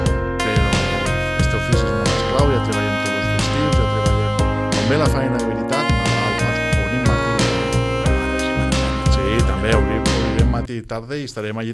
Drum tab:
HH |x-x-x-x-x-x-x-x-|x-x-x-x-x-x-x-x-|x-x-x-x-x-x-x-x-|x-x-x-x-x-x-x-x-|
SD |----o-------o---|----o-------o---|----o-------o---|----o-------o---|
BD |o--o----o-o---o-|------o-o-o---o-|---o----o-o-----|o-----o-o-o---o-|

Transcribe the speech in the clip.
però este ofici és molt esclau, ja treballem tots els festius, ja treballem... Quan ve la feina de veritat, Nadal, Pasqua, obrim matí i tarda. Bueno, ara Setmana Santa també Sí, també obrim, obrirem matí i tarda i estarem allí